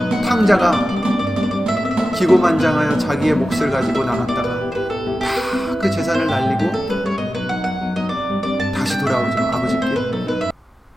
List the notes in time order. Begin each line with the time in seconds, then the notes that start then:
Already playing: B2 F#3 B3 B4
0.00 D#4
0.11 F#3 B3 D#4 F#5, riq
0.27 F#2 F#5
0.43 F#3 B3 D#4, riq
0.58 F#3 B3 D#4 D#5
0.72 C3 D5, riq
0.80 D5
0.89 G3 C4 D4 D5
0.96 D5
1.03 G3 C4 D4 D5, riq
1.10 D5
1.19 G2 D5
1.27 D5
1.36 G3 C4 D4 D5, riq
1.43 D5
1.51 G3 C4 D4 D5
1.66 A2 E5, riq
1.77 E5
1.83 A3 B3 C4 E5
1.91 E5
1.97 A3 B3 C4 E5, riq
2.06 E5
2.11 E2 E5
2.21 E5
2.28 A3 B3 C4 E5, riq
2.36 E5
2.42 A3 B3 C4 E5
2.57 B2 B4, riq
2.75 F#3 B3 D#4
2.88 F#3 B3 D#4, riq
3.03 F#2
3.20 F#3 B3 D#4, riq
3.35 F#3 B3 D#4
3.50 E3 E5, riq
3.60 E5
3.67 B3 E4 G4 E5
3.74 E5
3.80 B3 E4 G4 E5, riq
3.89 E5
3.95 B2 E5
4.04 E5
4.12 B3 E4 G4 E5, riq
4.27 B3 E4 G4 D5
4.43 E3 B4
4.60 B3 E4 G4
4.72 B3 B4 C5
4.76 E4 G4
4.90 B2 A4
5.06 B3 E4 G4
5.20 B3 E4 G4
5.36 C3 B4
5.52 B3 C4 E4
5.66 B3 C4 E4
5.81 G2 E5
5.97 B3 C4 E4
6.13 B3 C4 E4 C5
6.28 A2 G4
6.44 G3 A3 C#4
6.58 G3 A3 C#4 G4
6.72 E2 A4
6.89 G3 A3 C#4 B4
7.04 G3 A3 C#4 C#5
7.18 B2 D#5
7.34 F#3 B3 D#4 B4
7.49 F#3 B3 D#4 F#5
7.64 F#2 F#5
7.81 F#3 B3 D#4
7.96 F#3 B3 D#4 D#5
8.09 C3 D5
8.30 G3 C4 D4
8.43 G3 C4 D4 D5
8.58 G2 A5
8.75 G3 C4 D4
8.86 G3 C4 D4 A5
8.90 G5
9.04 A2 E5
9.21 A3 B3 C4
9.35 A3 B3 C4 E5
9.51 E2 E5
9.67 A3 B3 C4
9.81 A3 B3 C4 C5
9.95 B2 B4
10.12 F#3 B3 D#4 A4
10.26 F#3 B3 D#4 B4
10.41 F#2 E5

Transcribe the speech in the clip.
탕자가 기고만장하여 자기의 몫을 가지고 나갔다가 다 그 재산을 날리고 다시 돌아오죠. 아버지께.